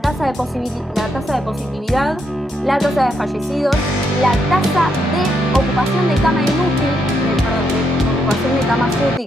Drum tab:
CC |------|------|x-----|------|
RD |------|------|-xxxxx|xxxxxx|
HH |xxxxxx|xxxxxx|------|------|
SD |---o--|---o--|---o--|---o--|
BD |o-----|o-----|o-o---|o-o---|

CC |------|
RD |xxxxxx|
HH |------|
SD |---o--|
BD |o-o---|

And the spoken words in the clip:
tasa de la tasa de positividad, la tasa de fallecidos, la tasa de ocupación de cama en UTI, de, perdón, de ocupación de camas UTI,